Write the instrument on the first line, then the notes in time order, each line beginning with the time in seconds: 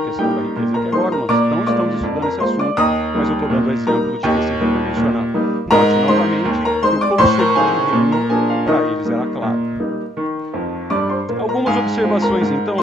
upright piano
Already playing: D#3 A#4 G5 A#5
0.18 G3 A#3 D#4 G4 G5
0.56 A#2
0.74 A#4 A#5
0.92 G3 A#3 D#4 C5 C6
1.12 A#4 A#5
1.29 A#2 D5 A#5 D6
1.67 G#3 A#3 F4 D5 D6
2.03 F2
2.22 A#4 A#5
2.40 G#3 A#3 F4 C5 C6
2.59 D5 D6
2.77 D#2 D#5 A#5 D#6
3.14 G3 A#3 D#4
3.50 A#2
3.87 G3 A#3 D#4 A#4 A#5
4.23 D#2 G4 D#5 G5
4.61 G3 A#3 D#4
4.97 A#2
5.34 G3 A#3 D#4
5.71 G#2 A#4 D#5 A#5
6.08 G#3 C4 D#4 C5 C6
6.45 D#2
6.65 A#4 A#5
6.83 G#3 C4 D#4 C5 C6
7.01 D5 D6
7.18 A2 C5 C6
7.39 A#4 A#5
7.55 F#3 C4 D#4 G#4 F5 G#5
7.93 A#2
8.12 A#4 A#5
8.30 F3 A#3 D4 G#4 G#5
8.50 F4 F5
8.68 D#3 D#4 A#4 D#5
9.05 G3 A#3 D#4
9.42 A#2
9.80 G3 A#3 D#4
10.17 D#3
10.53 F2 F3
10.90 G2 G3 D5 D6
11.09 C5 C6
11.29 A#2 A#3
11.49 A#4 A#5
11.66 G#2 G#4 F5 G#5
12.03 G#3 C4 F4
12.22 A#4 A#5
12.41 G#2
12.78 G#3 C4 C6